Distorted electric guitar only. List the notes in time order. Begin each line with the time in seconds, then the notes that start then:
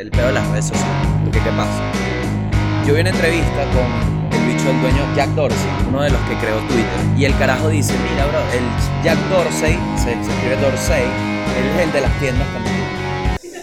0.14 G#2 D#3 G#3
0.44 G#2 D#3
0.73 F#2 C#3 F#3
1.04 G#2 D#3
1.33 G#2 D#3 G#3
1.93 B2 F#3 B3
2.24 G#2 D#3
2.52 G#2 D#3 G#3
2.83 G#2 D#3
3.12 B2 F#3 B3
3.71 G#2 D#3 G#3
4.01 G#2 D#3
4.31 D#3 A#3 D#4
4.90 G#2 D#3 G#3
5.21 G#2 D#3
5.49 F#2 C#3 F#3
5.80 G#2 D#3
6.08 G#2 D#3 G#3
6.68 B2 F#3 B3
7.00 G#2 D#3
7.28 G#2 D#3 G#3
7.59 G#2 D#3
7.89 B2 F#3 B3
8.18 F#2 C#3 F#3
9.07 D3 A3 D4
9.36 D#3 A#3 D#4
9.67 G#2
10.26 D#4
10.57 C4
10.87 G#3
11.17 D#4
11.47 G#4
11.77 C4
12.07 F#3
12.66 F#4
12.97 C#4
13.25 F#3